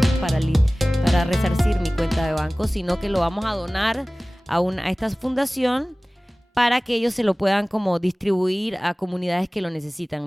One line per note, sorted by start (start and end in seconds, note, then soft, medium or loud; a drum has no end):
0.00 0.14 G1 loud
0.00 0.22 C4 medium
0.00 kick loud
0.00 snare loud
0.00 closed hi-hat medium
0.16 closed hi-hat soft
0.29 0.40 C2 medium
0.29 closed hi-hat medium
0.42 0.53 C2 medium
0.42 closed hi-hat soft
0.55 0.66 G1 loud
0.55 kick loud
0.55 closed hi-hat medium
0.68 closed hi-hat soft
0.81 0.93 G1 medium
0.81 1.25 C4 medium
0.81 closed hi-hat medium
0.94 1.06 G1 medium
0.94 closed hi-hat soft
1.07 1.19 C2 loud
1.07 kick loud
1.07 snare loud
1.07 closed hi-hat medium
1.20 closed hi-hat soft
1.33 1.45 C2 medium
1.33 1.55 A3 medium
1.33 closed hi-hat medium
1.46 1.58 C2 medium
1.46 closed hi-hat soft
1.59 1.71 G1 loud
1.59 1.92 F4 medium
1.59 kick loud
1.59 closed hi-hat medium
1.72 1.84 G1 medium
1.72 closed hi-hat soft
1.85 1.97 G1 medium
1.85 closed hi-hat medium
1.98 2.10 G1 medium
1.98 2.31 E4 medium
1.98 closed hi-hat soft
2.11 2.23 D2 medium
2.11 kick loud
2.11 snare loud
2.11 closed hi-hat medium
2.24 closed hi-hat soft
2.37 2.49 D2 medium
2.37 closed hi-hat medium
2.50 2.62 D2 medium
2.50 closed hi-hat soft
2.63 2.75 D1 loud
2.63 kick loud
2.63 closed hi-hat medium
2.77 closed hi-hat soft
2.89 3.01 D1 medium
2.89 3.33 E4 medium
2.89 closed hi-hat medium
3.03 3.14 D1 medium
3.03 closed hi-hat soft
3.16 3.27 A#1 loud
3.16 kick loud
3.16 snare loud
3.16 closed hi-hat medium
3.29 closed hi-hat soft
3.42 3.53 A#1 medium
3.42 3.64 C4 medium
3.42 closed hi-hat medium
3.55 3.66 A#1 medium
3.55 closed hi-hat soft
3.68 3.79 D2 loud
3.68 4.01 F4 medium
3.68 kick loud
3.68 closed hi-hat medium
3.81 3.93 D2 medium
3.81 closed hi-hat soft
3.94 4.06 D2 medium
3.94 closed hi-hat medium
4.07 4.19 D2 medium
4.07 4.40 E4 medium
4.07 closed hi-hat soft
4.20 4.32 A1 loud
4.20 kick loud
4.20 snare loud
4.20 closed hi-hat medium
4.33 closed hi-hat soft
4.46 4.58 D2 medium
4.46 closed hi-hat medium
4.59 4.71 D2 medium
4.59 closed hi-hat soft
4.72 4.84 A1 medium
4.72 kick loud
4.72 closed hi-hat medium
4.85 closed hi-hat soft
4.98 5.10 A1 medium
4.98 5.42 E4 medium
4.98 closed hi-hat medium
5.11 5.23 A1 medium
5.11 closed hi-hat soft
5.24 5.36 D2 loud
5.24 kick medium
5.24 snare loud
5.24 closed hi-hat medium
5.37 closed hi-hat soft
5.50 5.62 D2 medium
5.50 5.72 C4 medium
5.50 closed hi-hat medium
5.63 5.75 D2 medium
5.63 closed hi-hat soft
5.76 5.88 G1 medium
5.76 6.09 G4 medium
5.76 kick loud
5.76 closed hi-hat medium
5.90 6.01 G1 medium
5.90 closed hi-hat soft
6.03 6.14 G1 medium
6.03 closed hi-hat medium
6.16 6.27 G1 medium
6.16 6.49 F4 medium
6.16 closed hi-hat soft
6.29 6.40 D2 medium
6.29 kick loud
6.29 snare loud
6.29 closed hi-hat medium
6.42 closed hi-hat soft
6.55 6.66 D2 medium
6.55 closed hi-hat medium
6.68 6.79 D2 medium
6.68 closed hi-hat soft
6.81 6.92 D1 medium
6.81 kick loud
6.81 closed hi-hat medium
6.94 closed hi-hat soft
7.07 7.19 G1 medium
7.07 7.51 C4 medium
7.07 closed hi-hat medium
7.20 7.32 G1 medium
7.20 closed hi-hat soft
7.33 7.45 F1 loud
7.33 kick loud
7.33 snare loud
7.33 closed hi-hat medium
7.46 closed hi-hat soft
7.59 7.71 F1 medium
7.59 7.81 C4 medium
7.59 closed hi-hat medium
7.72 7.84 F1 medium
7.72 closed hi-hat soft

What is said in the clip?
para, para resarcir mi cuenta de banco, sino que lo vamos a donar a, una, a esta fundación para que ellos se lo puedan como distribuir a comunidades que lo necesitan.